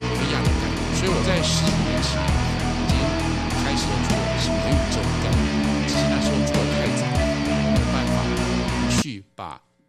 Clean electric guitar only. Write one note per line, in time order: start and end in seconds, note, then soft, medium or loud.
0.00 0.14 A4 medium
1.08 1.39 C#5 medium
1.40 2.29 D#5 medium
2.30 2.91 F#5 loud
2.91 3.20 E5 loud
3.21 3.50 G#5 loud
3.51 4.12 G#5 loud
4.13 4.99 E5 medium
5.95 6.26 E5 loud
6.25 7.03 D5 loud
7.03 7.17 F#5 loud
7.17 7.75 E5 loud
7.76 9.02 D#5 medium